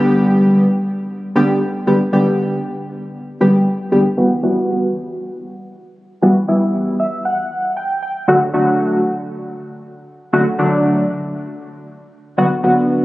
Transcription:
Already playing: D3 G3 B3 G4
1.35 D3 G3 B3 G4
1.87 D3 G3 B3 G4
2.13 D3 G3 B3 G4
3.41 D3 G3 B3 G4
3.92 D3 G3 B3 G4
4.17 E3 G3 B3 F#4
4.43 E3 G3 B3 F#4
6.22 E3 G3 B3 F#4
6.48 E3 G3 B3 E4
7.00 E5
7.25 F#5
7.77 G5
8.03 G5
8.28 D3 F#3 A3 F#4
8.53 D3 F#3 A3 F#4
10.33 D3 F#3 A3 F#4
10.58 D3 F#3 A3 D4
12.38 D3 F#3 B3 F#4
12.63 D3 F#3 B3 F#4

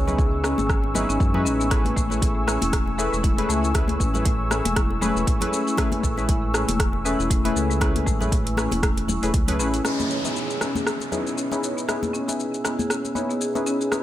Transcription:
Already playing: C#2 B4 G#5 C#6 E6
0.07 B3 C#4 D#4 E4 G#4 B4, muted conga, low conga, shaker
0.18 G#4, kick, shaker
0.44 C#4 D#4 E4 G#4 B4, cross-stick, muted conga, shaker
0.58 G#1 G#4, high conga, shaker
0.69 kick, cross-stick, shaker
0.84 muted conga
0.94 B3 C#4 D#4 E4 G#4 B4, high conga, low conga, shaker
1.09 G#1 C#4, shaker
1.20 F#2 G#3, kick, shaker
1.34 C#4 D#4 E4 G#4 B4, muted conga, low conga
1.45 A1 C#4, shaker
1.60 B3, shaker
1.71 A3 C#4 E4 G#4 B4, kick, cross-stick, closed hi-hat, muted conga, shaker
1.85 closed hi-hat, high conga
1.96 A1 A3, kick, shaker
2.10 A3 C#4 E4 G#4 B4, muted conga, shaker
2.22 kick, closed hi-hat, shaker
2.47 A3 C#4 E4 G#4 B4, cross-stick, muted conga, shaker
2.62 E1 E4, closed hi-hat, high conga, shaker
2.73 A3, kick, cross-stick, closed hi-hat, shaker
2.87 muted conga
2.98 A3 C#4 E4 G#4 A4 B4, shaker
3.13 E1 G#3, shaker
3.24 E4, kick, closed hi-hat, shaker
3.38 A3 C#4 E4 G#4 B4, closed hi-hat, muted conga
3.49 C#2 A3, shaker
3.63 E4, shaker
3.74 A3 C#4 E4 G#4 B4, kick, cross-stick, closed hi-hat, muted conga, shaker
3.88 closed hi-hat, high conga
4.00 A1 C#4, kick, shaker
4.14 A3 C#4 E4 G#4 B4, muted conga, low conga, shaker
4.25 A3, kick, closed hi-hat, shaker
4.51 A3 C#4 E4 G#4 A4 B4, cross-stick, muted conga, shaker
4.65 E1 G#3, closed hi-hat, high conga, shaker
4.76 E4, kick, cross-stick, closed hi-hat, shaker
4.91 muted conga
5.01 A3 C#4 E4 G#4 B4, high conga, low conga, shaker
5.16 E1 E4, shaker
5.27 A1, kick, closed hi-hat, shaker
5.41 A3 C#4 E4 G#4 B4, closed hi-hat, muted conga, low conga
5.52 C#4, shaker
5.67 E4, shaker
5.77 A3 C#4 E4 G#4 B4, kick, cross-stick, closed hi-hat, muted conga, shaker
5.92 closed hi-hat, high conga
6.03 A1 A4, kick, shaker
6.17 G#3 A3 C#4 E4 G#4 B4, muted conga, shaker
6.29 E4, kick, closed hi-hat, shaker
6.54 A3 C#4 E4 G#4 B4, cross-stick, muted conga, shaker
6.68 E1 E4, closed hi-hat, high conga, shaker
6.80 kick, cross-stick, closed hi-hat, shaker
6.93 muted conga
7.05 A3 C#4 E4 G#4 B4, shaker
7.19 E1 E4, shaker
7.30 A3, kick, closed hi-hat, shaker
7.45 A3 C#4 E4 G#4 B4, closed hi-hat, muted conga
7.55 C#2 A4, shaker
7.70 G#3, shaker
7.81 A3 C#4 E4 G#4 B4, kick, cross-stick, closed hi-hat, muted conga, shaker
7.96 closed hi-hat, high conga
8.07 A1 A3, kick, shaker
8.21 A3 C#4 E4 G#4 B4, muted conga, low conga, shaker
8.32 kick, closed hi-hat, shaker
8.47 closed hi-hat
8.57 A3 C#4 E4 G#4 B4, cross-stick, muted conga, high conga, shaker
8.72 E1 E4, closed hi-hat, high conga, shaker
8.83 A3, kick, cross-stick, closed hi-hat, shaker
8.97 closed hi-hat, muted conga
9.08 E4, high conga, low conga, shaker
9.23 E1 A3 C#4 E4 G#4 B4, closed hi-hat, shaker
9.34 C#2, kick, closed hi-hat, shaker
9.48 A3 C#4 E4 G#4 B4, closed hi-hat, muted conga, low conga
9.59 A1 A3 C#4 E4 G#4 B4, shaker
9.74 E4, closed hi-hat, shaker
9.85 B3 C#4 D#4 E4 G#4 B4 C#5 G#5 E6, cross-stick, downlifter, muted conga, shaker
10.00 high conga, shaker
10.10 C#5, shaker
10.25 B3 C#4 D#4 E4 G#4 B4, muted conga, shaker
10.36 G#4, shaker
10.50 shaker
10.61 C#4 D#4 E4 G#4 B4, cross-stick, muted conga, shaker
10.75 G#4, high conga, shaker
10.87 cross-stick, shaker
11.00 muted conga, shaker
11.12 C#4 D#4 E4 G#4 B4, low conga, shaker
11.26 G#4, shaker
11.37 C#4, shaker
11.52 C#4 D#4 E4 G#4 B4, muted conga, shaker
11.62 C#5, shaker
11.77 B3, shaker
11.88 C#4 D#4 E4 G#4 B4, cross-stick, muted conga, shaker
12.03 high conga, shaker
12.13 C#4, shaker
12.28 C#4 D#4 E4 G#4 B4, muted conga, shaker
12.40 shaker
12.54 shaker
12.64 C#4 D#4 E4 G#4 B4, cross-stick, muted conga, shaker
12.79 G#4, high conga, shaker
12.90 C#4, cross-stick, shaker
13.05 muted conga, shaker
13.15 C#4 D#4 E4 G#4 B4 C#5, high conga, shaker
13.30 B3, shaker
13.41 G#4, shaker
13.55 C#4 D#4 E4 G#4 B4, muted conga, shaker
13.66 C#4, shaker
13.81 G#4, shaker
13.92 C#4 D#4 E4 G#4 B4, cross-stick, muted conga, shaker

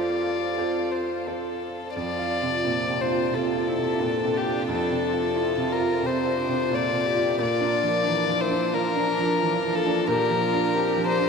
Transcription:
Already playing: F2 C4 F4 A4 C5 D5 F5
0.57 F4 A4 C5
0.92 C5
1.27 F4 A4 C5
1.95 F2 C4 F4 D5 A5
2.14 D5
2.19 F4
2.42 C3
2.48 F4
2.65 A#2 C4 D5
2.83 C5
2.89 C3
3.00 D4 F4 C5
3.11 F4
3.17 A4
3.33 C3 F4 A4
3.52 F4 D5
3.68 E4
3.79 C3
3.86 F4
4.00 A#2 D4
4.21 C3 A4
4.37 F4 G4
4.46 F4
4.68 F2 F4 A4
4.89 C3 D5
5.13 F4
5.22 F4
5.35 E4 F4 D5
5.55 C3 C5
5.71 F4 A#4
5.80 F4
5.88 A4
6.03 C3 C4 F4 C5
6.22 F4 D5
6.39 D4
6.49 C3
6.55 F4
6.71 A#2 F4 A4 D5
6.88 A4
6.92 C3
7.05 F4 G4
7.15 F4
7.38 A#2 A#3 D4 F4 A#4 D5
7.55 A#5
7.61 D4
7.83 F3
7.88 A#4
8.05 E3 D4 A#5
8.23 F5
8.28 F3
8.39 E4 A#4 C5
8.50 D4
8.74 F3 F4 A#4
8.90 A#5
8.96 D4
9.07 D4
9.19 F3
9.24 A#4
9.39 E3 F4
9.62 F3
9.75 A4 A#4
9.86 D4
10.06 A#2 G4 A#4
10.25 A#5
10.30 F3
10.42 F4
10.53 D4 A#4
10.73 C4 G4 A#5
10.92 F5
10.97 F3
11.08 A#4 C5
11.19 D4

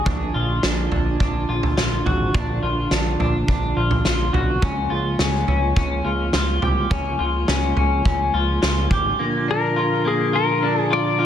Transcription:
Already playing: A#2
0.05 A#1 D3 F3 D4 F4, kick, floor tom
0.34 A#1 F4
0.63 A#1 D4, snare
0.92 A#1 D4, floor tom
1.20 A#1 D4, kick, floor tom
1.49 A#1 F4
1.63 floor tom
1.77 A#1 F4, snare
2.06 G#1 F#4, floor tom
2.34 A#1 D4, kick, floor tom
2.63 A#1 F4
2.91 A#1 D4, snare
3.19 A#1 D4, floor tom
3.48 A#1 D4, kick, floor tom
3.76 A#1 F4
3.91 floor tom
4.05 A#1 F4, snare
4.33 B1 F#4, floor tom
4.62 C#2 C#3 G#3 A#3 C#4, kick, floor tom
4.90 C#2 F4
5.19 C#2 C#4, snare
5.48 C#2 C#4, floor tom
5.76 C#2 C#4, kick, floor tom
6.05 C#2 F4
6.33 C#2 F4, snare
6.62 C2 G4, floor tom
6.91 C#2 C#4, kick, floor tom
7.19 C#2 F4
7.48 C#2 C#4, snare
7.77 C#2 C#4, floor tom
8.05 C#2 C#4, kick, floor tom
8.34 C#2 F4
8.62 C#2 F4, snare
8.91 G#1 G4, kick, floor tom
9.19 A#2 D3 F3 A#3 D4 F4
9.48 D4 A#4
9.76 F4
10.05 A#3 G#4
10.33 F4 A#4
10.63 D4
10.80 G#4
10.91 F4 D5
11.19 F4

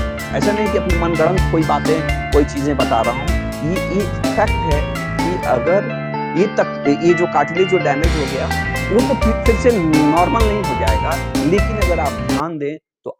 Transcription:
Already playing: D2 A2 D3 A3 C4 F4 D5
0.18 E5, closed hi-hat
0.22 C4
0.31 D2
0.42 D2 D4 A4, snare, closed hi-hat
0.56 F4
0.66 D2 C4 D5, closed hi-hat
0.90 C2 D2 D4 C5, kick, closed hi-hat
1.05 F4
1.14 C4 E5, snare, closed hi-hat
1.27 D3
1.37 D3 A4, kick, closed hi-hat
1.61 D2 F4 C5, closed hi-hat
1.85 G3 D5, snare, closed hi-hat
1.98 D2 A3
2.09 A2 F5, kick, closed hi-hat
2.32 D2 F4 E5, kick, closed hi-hat
2.57 C4, closed hi-hat
2.69 D2
2.80 D2 D4 F5, snare, closed hi-hat
2.92 F4
3.04 A#1 C4 C5, closed hi-hat
3.28 A1 A2 E4 E5, kick, closed hi-hat
3.52 C#4, closed hi-hat
3.65 A1
3.76 E3 C#5, closed hi-hat
4.00 G1 G4, closed hi-hat
4.23 G3 E5, snare, closed hi-hat
4.36 G1
4.47 E2 A#4, kick, closed hi-hat
4.71 A1 G4 C#5, kick, closed hi-hat
4.95 C#4 E5, snare, closed hi-hat
5.08 A1
5.19 A2 E4 A4, snare, closed hi-hat
5.43 C#2 C#4 D5, closed hi-hat
5.67 D2 F4 C5
5.90 C4 E5
6.14 D3 A4
6.37 G4 C5
6.61 A3 D5
6.85 A2 F5
7.09 D4 E5
7.33 C4
7.57 D2 D4 F5
7.81 C4 C5
8.03 C2 C3 E3 A#3 C4 E4 A#4, kick, crash
8.28 A#3, closed hi-hat
8.39 E2
8.51 A3 G4, snare, closed hi-hat
8.64 A#1 C4
8.74 A#3 C5, snare, closed hi-hat
8.97 C2 C3 A#4, snare, closed hi-hat
9.22 C2 C4 D5, kick, closed hi-hat
9.46 A#3 C5, kick, closed hi-hat
9.59 E2
9.69 C4, closed hi-hat
9.82 C2
9.93 C3 G4 A4, snare, closed hi-hat
10.16 A#1 A#3 A#4, closed hi-hat
10.40 C2 C3 E4 C5, kick, closed hi-hat
10.64 A#3 A4, closed hi-hat
10.76 E2
10.87 C4 A#4, kick, closed hi-hat
10.99 A#1
11.11 A#3 C5, snare, closed hi-hat
11.35 C2 C3, snare, closed hi-hat
11.58 C2 C4 E5, kick, closed hi-hat
11.82 A#3 C5, kick, snare, closed hi-hat
11.95 E2
12.06 A3 D5, closed hi-hat
12.18 C2 C4
12.29 C3 G4 C5, snare, closed hi-hat

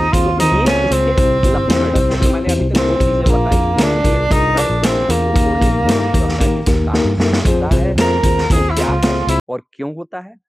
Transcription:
Already playing: D#4
0.12 D#2 C4 F4 G#4 C5, kick, closed hi-hat
0.37 C4 D#4 F4 G#4 C5, closed hi-hat
0.52 C#2
0.64 C4 C#4 F4 G#4 C5, snare, closed hi-hat
0.90 C#2 C4 F4 G#4 C5, closed hi-hat
1.17 C2 C3 C4 E4 G4 C5, kick, closed hi-hat
1.43 G1 C4 E4 G4 C5, kick, closed hi-hat
1.67 E2 C4 E4 G4 C5, snare, closed hi-hat
1.93 C2 C4 E4 G4 C5, kick, closed hi-hat
2.10 snare
2.20 C4 E4 G4 C5, kick, closed hi-hat
2.46 E2 C4 E4 G4 C5, closed hi-hat
2.60 C2
2.73 C4 E4 G4 A#4, snare, closed hi-hat
2.78 C4
2.99 B1 C4 E4 G4 C5, kick, closed hi-hat
3.23 A#1 A#2 C4 D4 F4 G#4, kick, closed hi-hat
3.27 A#3 A#4
3.51 F2 D4 F4 G#4 A#4, kick, closed hi-hat
3.76 D2 D4 F4 G#4 A#4, snare, closed hi-hat
3.83 D4
4.04 C2 D4 F4 G#4 A#4, kick, closed hi-hat
4.29 C2 D4 D#4 F4 G#4 A#4, kick, closed hi-hat
4.55 D4 F4 G#4 A#4, closed hi-hat
4.59 D4
4.70 A#1
4.82 C4 D4 F4 G#4 A#4, snare, closed hi-hat
5.08 E2 A#3 D4 F4 G#4 A#4, closed hi-hat
5.33 D#2 D#3 A#3 D#4 G4 A#4, kick, closed hi-hat
5.59 A#1 A#3 D#4 G4 A#4, kick, closed hi-hat
5.85 G2 A#3 D#4 G4 A#4, closed hi-hat
5.89 snare
6.13 D#2 A#3 D#4 G4 A#4, kick, closed hi-hat
6.28 snare
6.40 D#3 A#3 D#4 G4 A#4, kick, closed hi-hat
6.66 D#2 A#3 D#4 G4 A#4, kick, snare, closed hi-hat
6.93 A#3 D#4 G4 A#4, snare
7.04 G2
7.18 F#2 A#3 D#4 G4 A#4, snare
7.33 snare
7.45 F2 C4 F4 G#4 C5, kick, closed hi-hat
7.71 C2 C4 F4 G#4 C5, kick, closed hi-hat
7.96 F2 C4 F4 G#4 C5, snare, closed hi-hat
8.01 A#4
8.23 D#2 C4 F4 G#4 C5, kick, closed hi-hat
8.38 snare
8.50 D#2 C4 F4 G#4 C5, kick, closed hi-hat
8.70 E4
8.76 C4 F4 G#4 C5, snare, closed hi-hat
8.88 C#2
9.02 C4 F4 G#4 C5, snare, closed hi-hat
9.27 C#2 C4 E4 F4 G#4 C5, closed hi-hat

